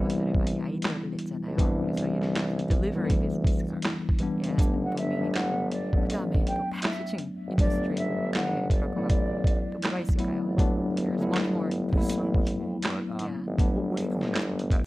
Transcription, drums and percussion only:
0.10 closed hi-hat medium
0.34 kick medium
0.47 closed hi-hat medium
0.82 snare loud
0.82 clap medium
0.82 closed hi-hat medium
1.19 closed hi-hat medium
1.58 kick loud
1.58 closed hi-hat medium
1.97 closed hi-hat medium
2.22 snare soft
2.36 snare medium
2.36 clap medium
2.36 closed hi-hat medium
2.59 closed hi-hat soft
2.70 kick medium
2.70 closed hi-hat medium
3.10 kick medium
3.10 closed hi-hat medium
3.44 kick medium
3.44 closed hi-hat medium
3.82 snare loud
3.82 clap medium
3.82 closed hi-hat medium
4.09 kick medium
4.19 closed hi-hat medium
4.44 closed hi-hat medium
4.58 kick loud
4.58 closed hi-hat medium
4.97 closed hi-hat medium
5.34 finger snap medium
5.34 snare medium
5.34 clap medium
5.34 closed hi-hat medium
5.71 closed hi-hat medium
5.93 kick medium
6.10 closed hi-hat medium
6.34 kick medium
6.47 closed hi-hat medium
6.82 finger snap medium
6.82 snare loud
6.82 clap medium
6.82 closed hi-hat medium
7.18 closed hi-hat medium
7.58 kick loud
7.58 closed hi-hat medium
7.97 closed hi-hat medium
8.33 finger snap medium
8.33 snare medium
8.33 clap medium
8.33 closed hi-hat medium
8.70 kick medium
8.70 closed hi-hat medium
9.10 kick medium
9.10 closed hi-hat medium
9.44 kick loud
9.44 closed hi-hat medium
9.82 finger snap medium
9.82 snare loud
9.82 clap medium
9.82 closed hi-hat medium
10.09 kick medium
10.19 closed hi-hat medium
10.58 kick loud
10.58 closed hi-hat medium
10.97 closed hi-hat medium
11.34 finger snap medium
11.34 snare medium
11.34 clap medium
11.34 closed hi-hat medium
11.71 closed hi-hat medium
11.93 kick medium
12.10 closed hi-hat medium
12.35 kick medium
12.47 closed hi-hat medium
12.82 finger snap medium
12.82 snare loud
12.82 clap medium
12.82 closed hi-hat medium
13.19 closed hi-hat medium
13.58 kick loud
13.58 closed hi-hat medium
13.97 closed hi-hat medium
14.21 snare soft
14.34 finger snap medium
14.34 snare medium
14.34 clap medium
14.34 closed hi-hat medium
14.59 closed hi-hat soft
14.70 kick medium
14.70 closed hi-hat medium

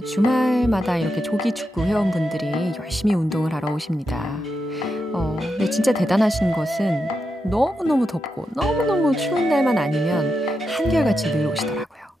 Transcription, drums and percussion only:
0.25 bombo rim medium
0.63 bombo low medium
0.81 bombo rim medium
1.40 bombo rim medium
1.58 bombo rim soft
1.77 bombo low medium
1.96 bombo rim medium
2.54 bombo rim medium
2.73 bombo rim soft
2.91 bombo low medium
3.10 bombo rim medium
3.67 bombo rim medium
3.87 bombo rim soft
4.06 bombo low medium
4.25 bombo rim soft
4.82 bombo rim medium
5.01 bombo rim soft
5.20 bombo low medium
5.38 bombo rim medium
5.95 bombo rim medium
6.14 bombo rim soft
6.33 bombo low medium
6.53 bombo rim soft
6.72 bombo rim soft
6.91 bombo rim soft
7.10 bombo rim medium
7.29 bombo rim soft
7.48 bombo rim soft
7.48 bombo low medium
7.67 bombo rim soft
7.86 bombo rim soft
8.24 bombo rim medium
8.62 bombo low medium
8.80 bombo rim medium
9.36 bombo rim medium
10.48 bombo rim medium
10.66 bombo rim soft
10.85 bombo low medium
11.03 bombo rim medium
11.59 bombo rim medium

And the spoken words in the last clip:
주말마다 이렇게 조기 축구 회원분들이 열심히 운동을 하러 오십니다. 어, 근데 진짜 대단하신 것은 너무너무 덥고 너무너무 추운 날만 아니면 한결같이 늘 오시더라고요.